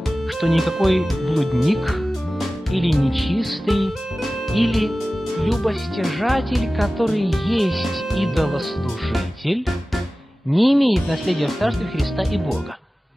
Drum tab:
CC |-------|-------|-------|-------|
HH |xxxxxxx|xxxxxxx|xxxxxxx|xxxxxxx|
SD |--o----|--o---o|--o---o|--o-oo-|
BD |o--oo--|o--ooo-|o--oo--|o--ooo-|

CC |-------|-------|x------|
HH |xxxxxxx|-------|-xxxxxx|
SD |--o----|o-oo---|-oo----|
BD |o--oo--|o-oo---|o--ooo-|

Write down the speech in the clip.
что никакой блудник или нечистый, или любостяжатель, который есть идолослужитель, не имеет наследия в Царстве Христа и Бога.